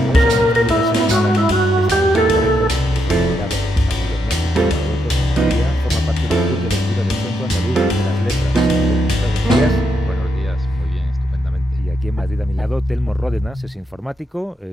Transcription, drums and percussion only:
0.15 kick medium
0.15 ride medium
0.29 hi-hat pedal medium
0.55 ride soft
0.68 kick soft
0.68 ride medium
0.94 snare soft
0.94 ride medium
1.08 kick soft
1.08 hi-hat pedal medium
1.35 ride soft
1.49 kick soft
1.49 ride medium
1.89 kick soft
1.89 hi-hat pedal soft
1.89 ride medium
2.15 ride soft
2.29 kick soft
2.29 ride medium
2.69 kick soft
2.69 hi-hat pedal medium
2.69 ride medium
2.96 ride soft
3.10 kick soft
3.10 ride medium
3.50 kick soft
3.50 hi-hat pedal medium
3.50 ride medium
3.76 kick soft
3.76 ride soft
3.90 kick soft
3.90 ride medium
4.30 kick soft
4.30 hi-hat pedal soft
4.30 ride medium
4.56 ride soft
4.71 kick soft
4.71 ride medium
5.10 kick soft
5.10 hi-hat pedal soft
5.10 ride medium
5.36 ride soft
5.50 kick soft
5.50 ride medium
5.90 kick soft
5.90 hi-hat pedal medium
5.90 ride medium
6.16 ride soft
6.31 kick soft
6.31 ride medium
6.70 kick soft
6.70 hi-hat pedal soft
6.70 ride medium
7.10 kick soft
7.10 ride medium
7.50 kick soft
7.50 hi-hat pedal medium
7.50 ride medium
7.76 ride soft
7.90 kick soft
7.90 ride medium
8.29 kick soft
8.29 hi-hat pedal soft
8.29 ride medium
8.55 snare soft
8.55 ride soft
8.70 kick soft
8.70 ride medium
9.09 kick soft
9.09 hi-hat pedal soft
9.09 ride medium
9.36 ride soft
9.50 snare medium
9.50 floor tom medium

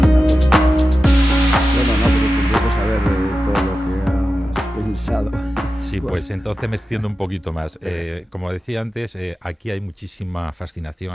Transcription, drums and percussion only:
0.03 kick loud
0.03 shaker soft
0.28 shaker medium
0.41 shaker soft
0.54 kick loud
0.54 clap medium
0.54 shaker soft
0.79 shaker medium
0.91 shaker soft
1.04 kick medium
1.04 crash medium
1.54 kick loud
1.54 clap medium
2.05 kick medium
2.55 kick medium
2.55 clap medium
3.06 kick medium
3.57 kick loud
3.57 clap medium
4.07 kick medium
4.57 kick loud
4.57 clap medium
5.08 kick medium
5.58 kick loud
5.58 clap medium
6.09 kick loud
6.59 kick medium
6.59 clap medium
7.09 kick medium
7.60 kick medium
7.60 clap medium
8.10 kick medium
8.61 kick medium
8.61 clap medium

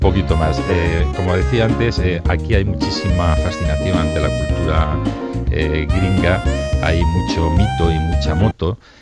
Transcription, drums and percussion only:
0.02 kick loud
0.02 crash medium
0.29 kick medium
0.29 closed hi-hat medium
0.57 snare medium
0.57 closed hi-hat medium
0.85 closed hi-hat medium
0.99 kick medium
1.13 closed hi-hat medium
1.42 kick medium
1.42 closed hi-hat medium
1.56 closed hi-hat soft
1.69 snare loud
1.69 closed hi-hat medium
1.84 snare soft
1.97 kick medium
1.97 closed hi-hat medium
2.25 kick loud
2.25 closed hi-hat medium
2.39 closed hi-hat medium
2.52 kick medium
2.52 closed hi-hat medium
2.81 snare loud
2.81 closed hi-hat medium
3.09 kick medium
3.09 closed hi-hat medium
3.37 kick medium
3.37 closed hi-hat medium
3.65 kick medium
3.65 closed hi-hat medium
3.93 snare loud
3.93 closed hi-hat medium
4.09 snare soft
4.22 closed hi-hat medium
4.36 snare soft
4.49 kick loud
4.49 closed hi-hat medium
4.63 closed hi-hat medium
4.77 kick medium
4.77 closed hi-hat medium
5.05 snare loud
5.05 closed hi-hat medium
5.33 closed hi-hat medium
5.47 kick medium
5.61 closed hi-hat medium
5.89 kick medium
5.89 closed hi-hat medium
6.17 snare loud
6.17 closed hi-hat loud
6.33 snare soft
6.45 kick medium
6.45 closed hi-hat medium
6.60 snare soft
6.73 kick loud
6.73 closed hi-hat medium
7.00 kick medium
7.00 closed hi-hat medium
7.29 snare loud
7.29 closed hi-hat medium
7.56 kick loud
7.56 closed hi-hat medium
7.84 kick medium
7.84 closed hi-hat medium
8.12 kick medium
8.12 closed hi-hat medium
8.27 closed hi-hat soft

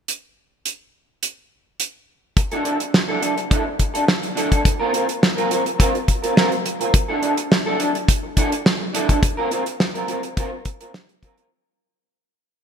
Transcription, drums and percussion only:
0.08 closed hi-hat medium
0.66 closed hi-hat medium
1.23 closed hi-hat medium
1.80 closed hi-hat medium
2.37 kick loud
2.37 closed hi-hat medium
2.51 closed hi-hat soft
2.65 closed hi-hat medium
2.80 closed hi-hat medium
2.94 snare loud
3.23 closed hi-hat medium
3.38 closed hi-hat soft
3.51 kick loud
3.51 closed hi-hat medium
3.79 kick medium
3.79 closed hi-hat medium
3.95 closed hi-hat medium
4.08 snare loud
4.23 closed hi-hat soft
4.37 closed hi-hat medium
4.52 kick medium
4.52 closed hi-hat medium
4.65 kick loud
4.65 closed hi-hat medium
4.94 closed hi-hat medium
5.09 closed hi-hat medium
5.23 snare loud
5.38 closed hi-hat soft
5.51 closed hi-hat medium
5.66 closed hi-hat soft
5.80 kick loud
5.80 closed hi-hat medium
5.95 closed hi-hat soft
6.08 kick medium
6.08 closed hi-hat medium
6.24 closed hi-hat soft
6.37 snare loud
6.52 closed hi-hat soft
6.66 closed hi-hat medium
6.81 closed hi-hat medium
6.94 kick loud
6.94 closed hi-hat loud
7.23 closed hi-hat medium
7.37 closed hi-hat medium
7.52 snare loud
7.80 closed hi-hat medium
7.95 closed hi-hat soft
8.08 kick loud
8.08 closed hi-hat medium
8.37 kick medium
8.37 closed hi-hat medium
8.52 closed hi-hat medium
8.66 snare loud
8.95 closed hi-hat medium
9.09 kick medium
9.09 closed hi-hat medium
9.23 kick loud
9.23 closed hi-hat medium
9.51 closed hi-hat medium
9.66 closed hi-hat medium
9.80 snare loud
9.95 closed hi-hat soft
10.08 closed hi-hat medium
10.23 closed hi-hat soft
10.37 kick loud
10.37 closed hi-hat medium
10.65 kick medium
10.65 closed hi-hat medium
10.81 closed hi-hat soft
10.94 snare loud
11.09 closed hi-hat soft
11.23 kick medium
11.23 closed hi-hat medium
11.38 closed hi-hat soft

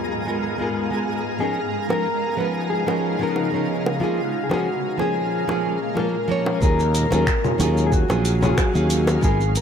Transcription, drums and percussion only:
1.90 high bongo medium
2.88 high bongo medium
3.36 high bongo medium
3.86 high bongo medium
4.51 high bongo medium
4.99 high bongo medium
5.49 high bongo medium
5.97 high bongo medium
6.46 high bongo medium
6.62 kick loud
6.62 shaker soft
6.80 shaker soft
6.95 open hi-hat loud
6.95 shaker medium
7.12 high bongo medium
7.12 shaker soft
7.27 finger snap loud
7.27 kick loud
7.27 shaker soft
7.44 low conga medium
7.44 shaker soft
7.60 open hi-hat medium
7.60 high bongo medium
7.60 shaker medium
7.78 shaker soft
7.92 kick loud
7.92 shaker soft
8.10 high bongo medium
8.10 shaker soft
8.25 open hi-hat medium
8.25 shaker medium
8.43 low conga medium
8.43 shaker soft
8.58 finger snap loud
8.58 kick loud
8.58 high bongo medium
8.58 shaker soft
8.75 shaker soft
8.90 open hi-hat medium
8.90 shaker medium
9.07 high bongo loud
9.07 shaker soft
9.23 kick loud
9.23 shaker soft
9.41 shaker soft
9.56 open hi-hat medium
9.56 shaker medium

